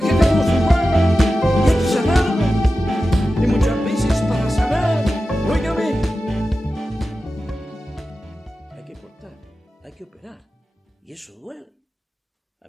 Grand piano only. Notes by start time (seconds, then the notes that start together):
Already playing: C5
0.20 E5
0.70 F5
0.93 E5
1.42 C5
1.67 B4
1.92 A4
3.63 C#5
4.10 E5
4.58 F#5
4.82 E5
5.29 C#5
5.54 B4
5.78 A4
7.49 C#5
7.97 E5
8.46 F#5
8.70 E5
9.19 D5
9.43 D5
9.67 E5